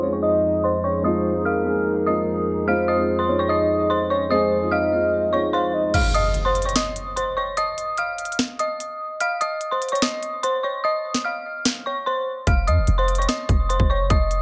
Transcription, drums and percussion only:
5.94 closed hi-hat medium
5.94 crash medium
6.15 closed hi-hat medium
6.34 closed hi-hat medium
6.55 closed hi-hat medium
6.62 closed hi-hat medium
6.69 closed hi-hat medium
6.76 snare loud
6.76 closed hi-hat medium
6.96 closed hi-hat medium
7.17 closed hi-hat medium
7.57 closed hi-hat medium
7.78 closed hi-hat medium
7.98 closed hi-hat medium
8.18 closed hi-hat medium
8.25 closed hi-hat medium
8.32 closed hi-hat medium
8.39 snare loud
8.39 closed hi-hat medium
8.59 closed hi-hat medium
8.80 closed hi-hat medium
9.20 closed hi-hat medium
9.41 closed hi-hat medium
9.61 closed hi-hat medium
9.82 closed hi-hat medium
9.89 closed hi-hat medium
9.95 closed hi-hat medium
10.02 snare loud
10.02 closed hi-hat medium
10.23 closed hi-hat medium
10.43 closed hi-hat medium
11.14 snare medium
11.65 snare loud
12.47 kick loud
12.47 closed hi-hat medium
12.68 closed hi-hat medium
12.87 closed hi-hat medium
13.08 closed hi-hat medium
13.15 closed hi-hat medium
13.22 closed hi-hat medium
13.29 snare loud
13.29 closed hi-hat medium
13.49 kick loud
13.49 closed hi-hat medium
13.70 closed hi-hat medium
13.80 kick medium
14.10 kick loud
14.10 closed hi-hat medium
14.31 closed hi-hat medium

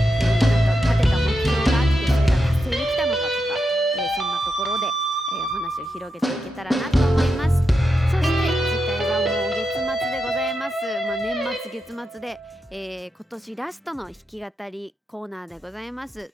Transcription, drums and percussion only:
0.20 snare soft
0.20 ride medium
0.40 snare loud
0.40 ride medium
0.82 snare soft
0.82 ride medium
1.03 kick loud
1.03 ride medium
1.45 snare soft
1.45 ride medium
1.65 snare medium
1.65 ride medium
2.07 snare soft
2.07 ride medium
2.28 kick loud
2.28 snare soft
2.28 crash medium
2.28 ride medium
6.22 snare medium
6.70 snare medium
6.94 kick medium
6.94 snare medium
7.19 snare medium
7.69 kick loud
7.69 crash medium

